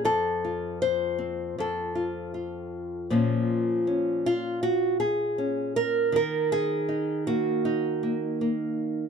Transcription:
0.05 F2 A4
0.44 F4
0.82 C5
1.19 C4
1.58 F2 A4
1.95 F4
2.34 F4
3.10 A#2 F3 A#3 C#4
3.87 C#4
4.26 F4
4.63 F#4
5.00 G#4
5.38 C#4
5.76 A#4
6.12 D#3 A#4
6.52 G#4
6.89 D#4
7.27 A#3 F#4
7.65 D#4
8.03 A#3
8.41 A#3

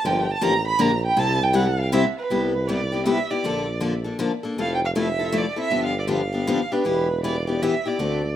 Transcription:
0.04 G1 D3 F3 A#3 D4 G4 G5
0.31 A5
0.41 A1 D3 F3 A#3 D4 G4 A#5
0.67 B5
0.79 A#1 D3 F3 A#3 D4 G4 A#5
1.06 G5
1.16 C2 C3 G3 C4 E4 G4 A5
1.43 G5
1.53 C3 G3 C4 E4 G4 F#5
1.79 F5
1.92 C3 G3 C4 E4 G4 E5
2.18 B4
2.30 C2 C3 G3 B3 E4 G4
2.68 C3 G3 B3 E4 G4 D5
2.92 B3 E4 G4
3.06 C3 G3 B3 E4 G4 E5
3.30 B3 E4 G4 D5
3.44 A#1 D3 F3 A#3 D4 A4
3.80 D3 F3 A#3 D4 A4
4.04 A#3 D4 A4
4.19 D3 F3 A#3 D4 A4
4.43 A#3 D4 A4
4.57 F1 F3 A3 C4 E4 A4 F5
4.75 G5
4.85 F5
4.95 F3 A3 C4 E4 A4 E5
5.19 C4 E4 A4
5.32 F3 A3 C4 E4 A4
5.38 D5
5.56 C4 E4 A4
5.61 E5
5.70 G1 D3 F3 B3 D4 G4
5.85 F5
5.99 D5
6.07 D3 F3 B3 D4 G4 F5
6.33 B3 D4 G4
6.47 D3 F3 B3 D4 G4
6.72 B3 D4 G4 B4
6.85 E1 E3 B3 E4 G4
7.24 E3 B3 E4 G4 D5
7.47 B3 E4 G4 D5
7.62 E3 B3 E4 G4 E5
7.86 B3 E4 G4 D5
7.99 D2 D3 A3 C4 F#4 A4

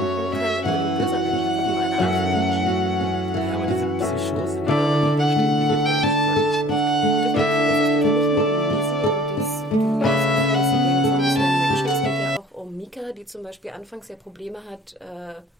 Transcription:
Already playing: F#2 F#3 A3 C#4 F#4 A4 C#5 E5
0.00 F#4
0.32 C#4 E5
0.65 E3 F#5
1.00 F#4
1.33 C#4
1.66 F#4
1.98 F#2 C#4 F#4 G#4
2.03 E5
2.08 A4
2.34 A3
2.66 F#4
3.01 C#4
3.34 E3
3.68 F#4
4.00 C#4 F#4 A4 E5
4.36 F#4
4.67 D3 D4 E4 A4 D5
4.71 E5
5.02 D4
5.19 F#5
5.36 A3
5.69 A4
5.85 G5
6.03 D4 A5
6.36 A4
6.53 A5
6.69 D4 F#5
7.02 A3
7.34 D3 D4 E4 A4 E5
7.38 E5
7.70 D4
8.04 A3 D5
8.37 A4
8.70 D4
9.04 A4
9.37 D4
9.71 A3
10.01 C#3 C#4 A4 B4 E5
10.05 D5
10.12 E5
10.37 C#4
10.54 F#5
10.72 B3
11.04 A4
11.21 G5
11.37 C#4 A5
11.70 G4
11.87 A4 F#5
12.03 C#4 E5

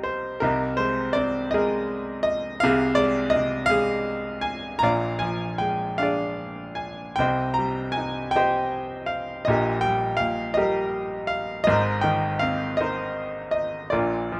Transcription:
Already playing: C2 C3 G3 D#4 G4 A#4 D#5 F5 G5
0.03 C5
0.40 C2 C3 D#4 A#4
0.77 G#3 C5
1.13 C4 D5
1.51 G#3 G#4 A#4 D#5
2.23 D#5
2.60 C2 C3 F5
2.64 G#4
2.95 G#3 D5
3.30 D#5
3.36 C3
3.66 F5
3.70 G#3 G#4
4.41 G#5
4.79 A#1 A#2 A#5
4.83 D5 F5
5.19 F3 G#5
5.58 G#3 G5
5.98 D4 F5
6.02 G#4 D5
6.75 G#5
7.16 C2 C3 G5
7.20 C5 D#5
7.54 A#5
7.59 G3
7.92 G#5
7.97 D#4
8.31 G5
8.36 G4 C5 D#5
9.06 F5
9.45 A#1 A#2 D#5
9.49 G4 A#4
9.81 G3 G5
10.17 A#2 F5
10.54 G3 G4 A#4 D#5
11.27 F5
11.64 G#2 A#4 C5 D#5
11.68 G#1
12.01 D#3 G5
12.39 C4 F5
12.77 D#4 A#4 C5 D#5
13.51 D#5
13.90 A#1 A#2 F4 A#4 D5
14.32 F3

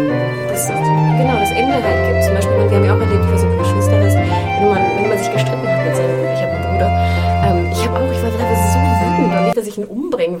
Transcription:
Already playing: C5
0.08 B2 D4 F4 B4 D5
0.53 F5
0.66 D#3 C4 G4 C5 G5
0.82 A#5
0.96 A5
1.11 F5
1.24 E2 G5
1.69 F5
1.83 F2 C4 G4 C5 E5
2.12 E5
2.27 D5
2.41 G2 C4 G4 C5
2.57 A#4
2.70 A4
2.85 A#4
2.99 F2 A4
3.28 A#4
3.58 G2 C4 F4 C5
3.87 D5
4.02 E5
4.15 E2 C4 F4 C5 F5
4.31 A5
4.45 G5
4.75 A#2 D4 G4 A#4 G5
5.05 E5
5.20 F5
5.34 C3 C4 F4 A4 E5
5.64 E5
5.79 D5
5.93 C4 E4 G4 C5
6.23 E5
6.53 F2 F5
7.16 C4 F4 A4
7.77 C4 F4 A4
7.93 A4 C5
8.40 F2 F5 A5
9.00 F3 C4 F4 A4
9.31 D5 F5

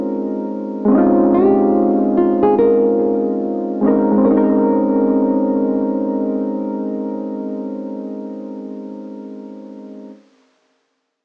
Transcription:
Already playing: G#3 C4 C#4 D#4 F4 A#4
0.85 G#3 C4
0.91 C#4 D#4
0.98 F4
1.34 G4
1.95 F4
2.17 F4
2.43 G#4
2.59 A#4
3.81 G#3 C4 C#4
3.86 D#4 A#4
4.12 G#3
4.18 C4
4.24 C#4 A#4
4.31 D#4
4.37 A#4

